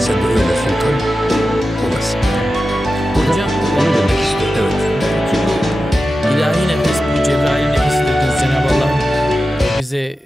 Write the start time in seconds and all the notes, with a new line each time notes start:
0.04 B1 E3 G3 B3 D4 E4 A4 B4, ride
0.35 A1 A2 E3 A3 B3 C#4 E4 A4 C5, kick, tambourine, crash
0.50 B3 C#4 E4
0.69 A4, ride
0.83 B3 C#4 E4, tambourine
0.98 A1 E3 B3 C#4 E4 A4, ride
1.28 A1 A2 E3 B3 C#4 E4, snare, ride, tambourine
1.44 B3 C#4 E4
1.61 A1, ride
1.75 B3 C#4 E4, tambourine
1.90 A1 A2 E3 A3 B3 C#4 E4 A4, ride
2.22 G1 G2 D3 E3 G3 B3 D4 E4 B4, kick, ride, tambourine
2.37 E3 G3 B3 E4
2.54 G1 C#6, ride
2.68 E3 G3 B3 E4, tambourine
2.84 G1 E3 G3 B3 E4 A5, ride, tambourine
3.14 G1 G2 D3 E3 G3 B3 E4 B5, kick, snare, tambourine
3.31 E3 G3 B3 E4
3.45 G1 A5, snare, tambourine
3.61 E3 G3 B3 E4, snare, tambourine
3.76 G2 E3 G3 B3 D4 B4 D5 B5, snare
3.81 E4
3.94 snare
4.08 G1 G2 D3 E3 G3 B3 D4 E4 G4, kick, crash, tambourine
4.24 tambourine
4.39 G1 A4, ride
4.55 tambourine
4.69 G1 E3 G3 B3 E4 A4, ride
5.00 A1 A2 E3 G3 C#4 E4 G4, snare, tambourine
5.31 A1, snare, tambourine
5.47 snare, tambourine
5.61 A1 G3 C#4 E4, snare, tambourine
5.92 D2 D3 A3 D4 F#4, kick, ride, tambourine
6.08 tambourine
6.23 A2 A3 D5, ride
6.53 D2 D3 A3 D4 F#4, ride
6.69 tambourine
6.83 D2 D3 A3 D4 F#4 E5, snare, ride, tambourine
7.15 D2 D3, ride
7.30 tambourine
7.45 A1 A3 D4 F#4, ride
7.75 D2 D3 A3 D4 F#4, kick, ride, tambourine
7.79 F#5
7.92 tambourine
8.07 D2 A3, ride
8.22 tambourine
8.36 D2 D3 A3 D4 F#4, ride
8.53 tambourine
8.68 D2 D3 A3 D4 F#4 A5, kick, snare, ride, tambourine
8.99 B1 D3, ride
9.14 tambourine
9.28 G#1 A3 D4 F#4, ride
9.59 A1 A2 E3 A3 C#4 E4, kick, crash, tambourine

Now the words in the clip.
Sen de öyle sultan olasın. Evet. Burada Hocam, onu e, demek istiyor. Evet. E, peki bu ilahi nefes, bu Cebrail'in nefesi dediğiniz Cenab-ı Allah'ın o bize